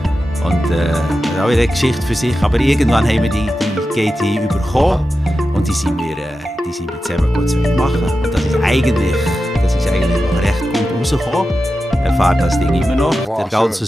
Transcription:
Already playing: D3 E3 A3 D4 D5 E5 A5
0.04 D2 A5, kick, cabasa
0.21 darbuka ka, darbuka tek
0.35 cabasa
0.51 F5, low conga, cabasa
0.64 F4, cabasa
0.81 low conga
0.93 D6, cabasa
1.10 D4, darbuka tek, cabasa
1.23 A5, snare, cabasa
1.53 kick, darbuka dum, cabasa
1.69 F5, darbuka dum, cabasa
1.83 F4, cabasa
1.99 kick
2.13 cabasa
2.30 darbuka dum, cabasa
2.42 D2, kick, cabasa
2.58 D4, darbuka ka
2.73 cabasa
2.88 F5, low conga, cabasa
3.01 F4, cabasa
3.18 D5, low conga
3.31 D6, kick, cabasa
3.47 D5, darbuka tek, cabasa
3.61 snare, cabasa
3.77 A4
3.90 F4, darbuka ka, cabasa
4.07 F5, cabasa
4.20 F4, cabasa
4.37 D5, darbuka tek
4.50 D6, kick, low conga, cabasa
4.67 darbuka tek, darbuka dum, cabasa
4.80 D2 A5, kick, cabasa
4.97 darbuka ka, darbuka tek
5.11 cabasa
5.26 F5, low conga, cabasa
5.39 F4, cabasa
5.56 low conga
5.69 D6, cabasa
5.86 D4, darbuka tek, cabasa
5.99 A5
6.45 F5
6.58 F4
6.88 A4, cross-stick
7.06 cross-stick
7.18 A#1 A#2, kick, cabasa
7.35 D4
7.43 A#3
7.49 cabasa
7.64 D5, low conga, cabasa
7.78 F4 A4, cabasa
7.94 A#4, low conga
8.04 C5, kick
8.08 A5, cabasa
8.24 A#4, cabasa
8.36 D2 A#4, snare, cabasa
8.54 A4
8.66 F4 A4, cabasa
8.83 D5, cabasa
8.96 F4 C5, cabasa
9.13 A#4
9.26 A5, low conga, cabasa
9.44 cabasa
9.54 A#1 D5 F5, kick, cabasa
9.86 cabasa
10.02 D5, low conga, cabasa
10.15 F4, cabasa
10.32 low conga
10.43 C5 A5, kick, cabasa
10.61 D4, cabasa
10.72 A#4 F5, snare, cabasa
11.02 A4, kick, cabasa
11.20 D5, cabasa
11.32 F4 D5, cabasa
11.50 kick
11.64 cabasa
11.81 cabasa
11.91 C2 C3 F5, kick, cabasa
12.09 C4
12.22 C4, cabasa
12.31 G4
12.39 C5, low conga, cabasa
12.52 D4, cabasa
12.68 G4, low conga
12.81 E5, kick, cabasa
12.98 G4, cabasa
13.09 D5 E5, snare, cabasa

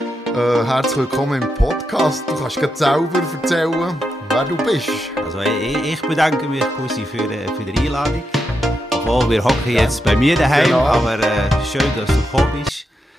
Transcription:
Already playing: A#3 D4 F4 A#4
0.26 A#3 D4 F4 A#4
0.55 A#3 D4 F4 A#4
0.84 C4 D#4 G4 C5
1.13 C4 D#4 G4 C5
1.42 C4 D#4 G4 D5
1.70 C4 D#4 G4 D5
1.99 C4 D#4 G4 C5
2.28 C4 D#4 G4 C5
2.57 C4 D#4 G4 C5
2.86 C4 D#4 G4 A#4
3.15 C4 D#4 G#4 C5
3.44 C4 D#4 G#4 C5
3.73 C4 D#4 G#4 C5
4.01 C4 D#4 G#4 C5
4.30 C4 D#4 G#4 C5
4.59 C4 D#4 G#4 D5
4.88 C4 D#4 G#4 C5
5.17 C4 D#4 G#4 C5
5.46 C4 D#4 G#4 C5
5.75 C4 D#4 G#4 C5
6.03 C4 D#4 G#4 C5
6.32 C4 D#4 G#4 A#4
6.61 C4 D#4 G#4 C5
6.90 C4 D#4 G#4 D#5
7.19 C4 D#4 G#4 C5
7.48 C4 D#4 G#4 C5
7.76 A#1 D4 F4 A#4 D5, kick, closed hi-hat
8.05 A#1 D4 F4 A#4 F5, closed hi-hat
8.34 D4 F4 A#4 D5, snare, closed hi-hat
8.49 A#1
8.63 A#1 D4 F4 A#4 F5, closed hi-hat
8.92 D4 F4 A#4 D5, closed hi-hat
9.06 A#1
9.20 A#1 D4 F4 A#4 C5, closed hi-hat
9.49 A#1 D4 F4 A#4 D5, snare, closed hi-hat
9.78 A#1 D4 F4 A#4 D5, kick, closed hi-hat
10.07 C2 D#4 G4 C5 D#5, kick, closed hi-hat
10.36 C2 D#4 G4 C5 D#5, closed hi-hat
10.65 D#4 G4 C5 D5, snare, closed hi-hat
10.79 C2
10.94 C2 D#4 G4 C5 D#5, open hi-hat
11.22 D#4 G4 C5 D#5, closed hi-hat
11.37 C2
11.51 C2 D#4 G4 C5 D#5, kick, closed hi-hat
11.80 C2 D#4 G4 C5 D#5, snare, closed hi-hat
12.09 C2 D#4 G4 C5 F5, kick, open hi-hat
12.38 A#1 D4 F4 A#4 D5, kick, closed hi-hat

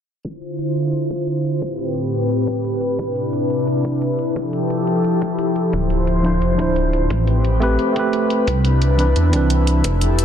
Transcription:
0.25 D3 E4 F4 C5, kick, closed hi-hat
0.42 closed hi-hat
0.59 closed hi-hat
0.76 closed hi-hat
0.93 closed hi-hat
1.10 kick, closed hi-hat
1.27 closed hi-hat
1.45 closed hi-hat
1.61 A2 C4 G4 B4, kick, closed hi-hat
1.79 closed hi-hat
1.96 closed hi-hat
2.13 closed hi-hat
2.30 closed hi-hat
2.47 kick, closed hi-hat
2.64 closed hi-hat
2.82 closed hi-hat
2.99 C3 D4 E4, kick, closed hi-hat
3.16 closed hi-hat
3.33 closed hi-hat
3.50 closed hi-hat
3.67 closed hi-hat
3.85 kick, closed hi-hat
4.02 closed hi-hat
4.19 closed hi-hat
4.36 F3 G4 A4, kick, closed hi-hat
4.53 closed hi-hat
4.70 closed hi-hat
4.87 closed hi-hat
5.04 closed hi-hat
5.21 kick, closed hi-hat
5.39 closed hi-hat
5.56 closed hi-hat
5.73 D1 F3 C5, kick, closed hi-hat
5.90 closed hi-hat
6.07 closed hi-hat
6.23 F3 D4 E4 C5, closed hi-hat
6.42 F1, closed hi-hat
6.55 D1 F3 D4, kick, closed hi-hat
6.60 E4 C5
6.76 closed hi-hat
6.93 closed hi-hat
7.10 A1 C4 G4 B4, kick, closed hi-hat
7.27 closed hi-hat
7.44 closed hi-hat
7.60 A3 C4 G4 B4, closed hi-hat
7.79 closed hi-hat
7.93 A3 C4, kick, closed hi-hat
7.97 G4 B4
8.13 closed hi-hat
8.30 closed hi-hat
8.47 C2 D4 E4, kick, closed hi-hat
8.65 closed hi-hat
8.82 closed hi-hat
8.97 E3 C4 D4 B4, closed hi-hat
9.16 E2, closed hi-hat
9.30 C2 E3 C4, kick, closed hi-hat
9.34 D4 B4
9.50 closed hi-hat
9.67 closed hi-hat
9.84 F1 G4 A4, kick, closed hi-hat
10.01 closed hi-hat
10.19 closed hi-hat

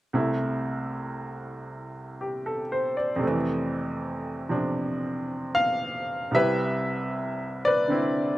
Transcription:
0.13 C2 C3 A3 E4
2.21 G4
2.46 A4
2.72 C5
2.97 D5
3.16 F2 C3
3.23 E3 A3
4.49 C3 F3 D4
5.55 F5
6.31 C2 C3 G3 E5
6.36 E4 B4
7.65 B4 D5
7.88 D3 C4 E4

